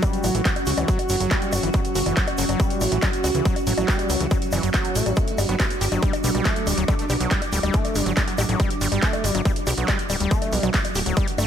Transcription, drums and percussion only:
0.02 kick, closed hi-hat, high bongo, shaker
0.13 closed hi-hat, shaker
0.24 open hi-hat, high bongo, shaker
0.35 closed hi-hat, shaker
0.45 kick, clap, closed hi-hat, shaker
0.56 closed hi-hat, high bongo, shaker
0.66 open hi-hat, shaker
0.77 closed hi-hat, high bongo, shaker
0.88 kick, closed hi-hat, shaker
0.99 closed hi-hat, high bongo, shaker
1.09 open hi-hat, shaker
1.20 closed hi-hat, shaker
1.31 kick, clap, closed hi-hat, high bongo, shaker
1.42 closed hi-hat, shaker
1.52 open hi-hat, high bongo, shaker
1.63 closed hi-hat, shaker
1.73 kick, closed hi-hat, high bongo, shaker
1.85 closed hi-hat, shaker
1.95 open hi-hat, shaker
2.06 closed hi-hat, high bongo, shaker
2.17 kick, clap, closed hi-hat, shaker
2.27 closed hi-hat, high bongo, shaker
2.38 open hi-hat, shaker
2.49 closed hi-hat, high bongo, shaker
2.60 kick, closed hi-hat, shaker
2.70 closed hi-hat, shaker
2.81 open hi-hat, high bongo, shaker
2.91 closed hi-hat, shaker
3.02 kick, clap, closed hi-hat, high bongo, shaker
3.13 closed hi-hat, shaker
3.24 open hi-hat, high bongo, shaker
3.34 closed hi-hat, shaker
3.45 kick, closed hi-hat, shaker
3.56 closed hi-hat, high bongo, shaker
3.67 open hi-hat, shaker
3.78 closed hi-hat, high bongo, shaker
3.88 kick, clap, closed hi-hat, shaker
3.99 closed hi-hat, high bongo, shaker
4.10 open hi-hat, shaker
4.20 closed hi-hat, shaker
4.31 kick, closed hi-hat, high bongo, shaker
4.42 closed hi-hat, shaker
4.52 open hi-hat, high bongo, shaker
4.63 closed hi-hat, shaker
4.74 kick, clap, closed hi-hat, high bongo, shaker
4.84 closed hi-hat, shaker
4.95 open hi-hat, shaker
5.06 closed hi-hat, high bongo, shaker
5.16 kick, closed hi-hat, high bongo, shaker
5.28 closed hi-hat, shaker
5.38 open hi-hat, high bongo, shaker
5.49 closed hi-hat, shaker
5.60 kick, clap, closed hi-hat, high bongo, shaker
5.70 closed hi-hat, shaker
5.81 open hi-hat, shaker
5.92 closed hi-hat, high bongo, shaker
6.03 kick, closed hi-hat, shaker
6.13 closed hi-hat, high bongo, shaker
6.24 open hi-hat, shaker
6.35 closed hi-hat, high bongo
6.45 kick, clap, closed hi-hat, shaker
6.56 closed hi-hat, shaker
6.67 open hi-hat, high bongo, shaker
6.77 closed hi-hat, shaker
6.88 kick, closed hi-hat, high bongo, shaker
6.99 closed hi-hat, shaker
7.09 open hi-hat, high bongo, shaker
7.20 closed hi-hat, shaker
7.31 kick, clap, closed hi-hat, shaker
7.42 closed hi-hat, high bongo, shaker
7.53 open hi-hat, shaker
7.63 closed hi-hat, high bongo, shaker
7.73 kick, closed hi-hat, shaker
7.85 closed hi-hat, high bongo, shaker
7.95 open hi-hat, shaker
8.06 closed hi-hat, shaker
8.17 kick, clap, closed hi-hat, high bongo, shaker
8.28 closed hi-hat, shaker
8.38 open hi-hat, high bongo, shaker
8.49 closed hi-hat, shaker
8.60 kick, closed hi-hat, high bongo, shaker
8.70 closed hi-hat, shaker
8.81 open hi-hat, shaker
8.92 closed hi-hat, high bongo, shaker
9.03 kick, clap, closed hi-hat, shaker
9.13 closed hi-hat, high bongo, shaker
9.24 open hi-hat, shaker
9.35 closed hi-hat, high bongo, shaker
9.45 kick, closed hi-hat, shaker
9.56 closed hi-hat, shaker
9.67 open hi-hat, high bongo, shaker
9.78 closed hi-hat, shaker
9.88 kick, clap, closed hi-hat, high bongo, shaker
9.99 closed hi-hat, shaker
10.10 open hi-hat, high bongo, shaker
10.20 closed hi-hat, shaker
10.31 kick, closed hi-hat, shaker
10.42 closed hi-hat, high bongo, shaker
10.52 open hi-hat, shaker
10.63 closed hi-hat, high bongo, shaker
10.74 kick, clap, closed hi-hat, shaker
10.84 closed hi-hat, high bongo, shaker
10.95 open hi-hat, shaker
11.06 closed hi-hat, shaker
11.17 kick, closed hi-hat, high bongo, shaker
11.27 closed hi-hat, shaker
11.38 open hi-hat, high bongo, shaker

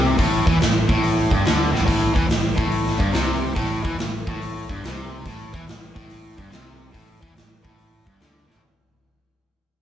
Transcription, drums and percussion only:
0.19 kick, open hi-hat
0.47 kick
0.60 snare, open hi-hat
0.89 kick
1.03 open hi-hat
1.31 kick
1.45 snare, open hi-hat
1.61 snare
1.75 snare
1.80 floor tom
1.88 kick, open hi-hat, splash
2.16 kick
2.29 snare, open hi-hat
2.58 kick
2.72 open hi-hat
2.88 snare
3.00 kick
3.13 snare, open hi-hat
3.56 kick, open hi-hat
3.85 kick
3.99 snare, open hi-hat
4.27 kick
4.41 open hi-hat
4.69 kick
4.84 snare, open hi-hat
5.26 kick, open hi-hat
5.54 kick
5.68 snare, open hi-hat
5.96 kick
6.10 open hi-hat
6.38 kick
6.52 snare, open hi-hat
6.94 kick, open hi-hat
7.23 kick
7.36 snare, open hi-hat
7.65 kick
7.78 open hi-hat
8.07 kick
8.20 snare, open hi-hat
8.37 snare
8.51 snare
8.56 floor tom

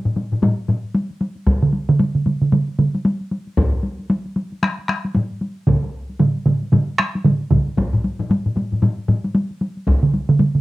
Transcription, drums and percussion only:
0.05 taiko low-mid
0.16 taiko low-mid, taiko high
0.32 taiko low-mid, taiko high
0.42 taiko low-mid, taiko high
0.59 taiko high
0.68 taiko low-mid, taiko high
0.95 taiko high
1.11 taiko high
1.21 taiko high
1.36 taiko high
1.47 taiko, taiko high
1.63 taiko mid
1.73 taiko high
1.89 taiko mid, taiko high
1.99 taiko mid, taiko high
2.15 taiko mid
2.26 taiko mid, taiko high
2.42 taiko mid, taiko high
2.52 taiko mid, taiko high
2.68 taiko high
2.79 taiko mid, taiko high
2.95 taiko high
3.05 taiko high
3.21 taiko high
3.31 taiko high
3.47 taiko high
3.57 taiko, taiko low-mid, taiko high
3.73 taiko high
3.83 taiko high
3.99 taiko high
4.10 taiko high
4.26 taiko high
4.36 taiko high
4.52 taiko high
4.63 taiko rim, taiko high
4.79 taiko high
4.89 taiko rim, taiko high
5.05 taiko high
5.15 taiko low-mid, taiko high
5.31 taiko high
5.41 taiko high
5.67 taiko, taiko low-mid, taiko mid, taiko high
5.83 taiko high
6.09 taiko high
6.19 taiko low-mid, taiko mid, taiko high
6.36 taiko high
6.46 taiko low-mid, taiko mid, taiko high
6.62 taiko high
6.72 taiko low-mid, taiko mid, taiko high
6.89 taiko high
6.98 taiko rim, taiko high
7.15 taiko high
7.24 taiko low-mid, taiko mid, taiko high
7.41 taiko high
7.51 taiko, taiko low-mid, taiko mid, taiko high
7.68 taiko high
7.77 taiko, taiko high
7.93 taiko low-mid, taiko high
8.04 taiko high
8.19 taiko low-mid, taiko high
8.30 taiko low-mid, taiko high
8.46 taiko low-mid, taiko high
8.56 taiko low-mid, taiko high
8.72 taiko low-mid, taiko high
8.82 taiko low-mid, taiko high
8.99 taiko high
9.08 taiko low-mid, taiko high
9.24 taiko high
9.35 taiko high
9.51 taiko high
9.61 taiko high
9.77 taiko high
9.87 taiko, taiko high
10.03 taiko mid, taiko high
10.14 taiko high
10.29 taiko mid, taiko high
10.39 taiko mid, taiko high
10.55 taiko mid, taiko high

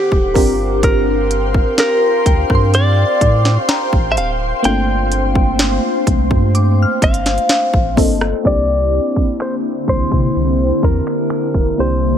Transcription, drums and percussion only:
0.12 kick
0.35 kick, open hi-hat
0.83 kick, closed hi-hat
1.31 closed hi-hat
1.54 kick
1.78 snare, closed hi-hat
2.26 kick, closed hi-hat
2.50 kick, cross-stick
2.74 closed hi-hat
3.21 kick, closed hi-hat
3.45 snare
3.69 snare, closed hi-hat
3.93 kick
4.17 closed hi-hat
4.64 closed hi-hat
5.12 closed hi-hat
5.35 kick
5.59 snare, closed hi-hat
6.07 kick, closed hi-hat
6.31 kick
6.55 closed hi-hat
7.02 kick, closed hi-hat
7.14 closed hi-hat
7.26 snare, closed hi-hat
7.38 closed hi-hat
7.49 snare, closed hi-hat
7.74 kick
7.97 kick, open hi-hat
8.21 cross-stick
8.45 kick, closed hi-hat
8.93 closed hi-hat
9.16 kick
9.40 finger snap, closed hi-hat
9.88 kick, closed hi-hat
10.12 kick
10.36 closed hi-hat
10.83 kick, closed hi-hat
11.07 finger snap
11.30 finger snap, closed hi-hat
11.54 kick
11.79 closed hi-hat

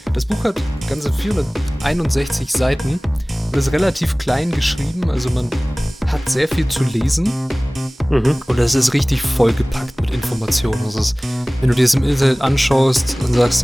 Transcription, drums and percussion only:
0.07 kick
0.32 cross-stick, open hi-hat
0.56 kick, snare
0.81 open hi-hat
1.06 kick
1.19 snare
1.31 kick, open hi-hat
1.55 kick, snare
1.80 open hi-hat
2.05 kick
2.18 snare
2.30 cross-stick, open hi-hat
2.55 kick, snare
2.79 cross-stick, open hi-hat
3.04 kick
3.29 open hi-hat
3.54 kick, snare
3.79 open hi-hat
4.03 kick
4.28 cross-stick, open hi-hat
4.53 kick, snare
4.78 open hi-hat
5.03 kick
5.15 snare
5.27 kick, open hi-hat
5.52 kick, snare
5.77 cross-stick, open hi-hat
6.02 kick
6.14 snare
6.27 cross-stick, open hi-hat
6.51 kick, snare
6.76 cross-stick, open hi-hat
7.01 kick
7.26 open hi-hat
7.50 kick, snare
7.75 open hi-hat
8.00 kick
8.25 cross-stick, open hi-hat
8.50 kick, snare
8.74 open hi-hat
8.99 kick
9.12 snare
9.24 kick, open hi-hat
9.49 kick, snare
9.74 open hi-hat
9.98 kick
10.11 snare
10.23 cross-stick, open hi-hat
10.48 kick, snare
10.73 cross-stick, open hi-hat
10.98 kick
11.23 open hi-hat
11.47 kick, snare
11.72 open hi-hat
11.97 kick
12.10 snare
12.22 cross-stick, open hi-hat
12.46 kick, snare
12.71 cross-stick, open hi-hat
12.96 kick, snare
13.09 snare
13.21 kick, open hi-hat
13.34 snare
13.46 snare

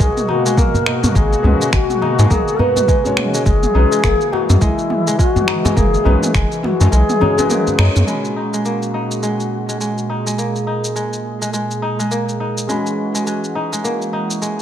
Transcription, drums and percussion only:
0.00 kick, shaker
0.17 mid tom, shaker
0.29 djembe slap
0.46 shaker
0.57 kick, mid tom, shaker
0.74 djembe tone, djembe bass, shaker
0.86 finger snap
1.04 mid tom, djembe slap, djembe tone, djembe bass, shaker
1.15 kick, shaker
1.32 djembe slap, shaker
1.44 mid tom, djembe tone, djembe bass
1.61 shaker
1.73 finger snap, kick, shaker
1.90 mid tom, shaker
2.02 djembe slap
2.19 djembe slap, shaker
2.31 kick, mid tom, shaker
2.48 shaker
2.59 djembe tone, djembe bass
2.76 mid tom, djembe tone, shaker
2.88 kick, shaker
3.05 djembe tone, shaker
3.17 finger snap, mid tom, djembe tone
3.34 shaker
3.46 kick, shaker
3.63 mid tom, shaker
3.92 shaker
4.04 finger snap, kick, mid tom, shaker
4.21 shaker
4.33 djembe slap
4.49 mid tom, djembe slap, shaker
4.61 kick, shaker
4.79 shaker
4.90 mid tom, djembe slap
5.07 shaker
5.19 kick, shaker
5.36 mid tom, djembe tone, djembe bass, shaker
5.48 finger snap
5.65 djembe slap, djembe tone, djembe bass, shaker
5.77 kick, mid tom, shaker
5.94 djembe slap, shaker
6.05 djembe tone, djembe bass
6.23 mid tom, shaker
6.34 finger snap, kick, shaker
6.52 shaker
6.63 mid tom, djembe slap
6.81 djembe slap, shaker
6.92 shaker
7.09 mid tom, shaker
7.21 djembe tone, djembe bass
7.38 djembe tone, shaker
7.50 mid tom, shaker
7.67 djembe tone, shaker
7.78 finger snap, djembe tone
7.96 mid tom, shaker
8.08 shaker
8.25 shaker
8.54 shaker
8.65 shaker
8.82 shaker
9.11 shaker
9.23 shaker
9.40 shaker
9.69 shaker
9.81 shaker
9.98 shaker
10.27 shaker
10.38 shaker
10.56 shaker
10.84 shaker
10.96 shaker
11.13 shaker
11.42 shaker
11.54 shaker
11.71 shaker
12.00 shaker
12.11 shaker
12.29 shaker
12.58 shaker
12.69 shaker
12.86 shaker
13.15 shaker
13.27 shaker
13.44 shaker
13.73 shaker
13.85 shaker
14.02 shaker
14.31 shaker
14.42 shaker

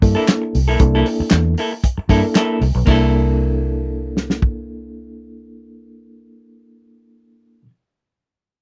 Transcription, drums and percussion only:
0.02 kick, open hi-hat
0.28 snare, clap, closed hi-hat
0.55 open hi-hat
0.80 kick, closed hi-hat
1.06 open hi-hat
1.30 snare, clap, closed hi-hat
1.58 open hi-hat
1.84 kick, closed hi-hat
2.09 kick, open hi-hat
2.35 snare, clap, closed hi-hat
2.62 open hi-hat
2.87 kick, crash
4.17 snare
4.30 snare
4.42 kick

